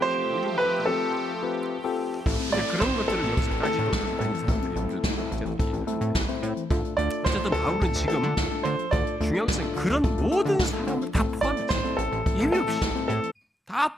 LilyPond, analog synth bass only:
\new Staff \with { instrumentName = "Analog synth bass" } { \clef bass \time 4/4 \key a \minor \tempo 4 = 108 r1 | a,,16 r16 a,,16 r16 a,,16 r16 a,,16 a,,16 r16 a,,16 r16 a,16 a,,16 r16 a,16 r16 | a,,16 r16 a,,16 r16 a,,16 r16 a,,16 a,,16 r16 a,,16 r16 a,16 a,,16 r16 a,16 r16 | d,16 r16 d,16 r16 d,16 r16 d,16 d,16 r16 d,16 r16 d16 d,16 r16 d16 r16 |
d,16 r16 d,16 r16 d,16 r16 d,16 d,16 r16 d,16 r16 d16 d,16 r16 d16 r16 | a,,16 r16 a,,16 r16 a,,16 r16 a,,16 a,,16 r16 a,,16 r16 a,16 a,,16 r16 a,16 r16 | }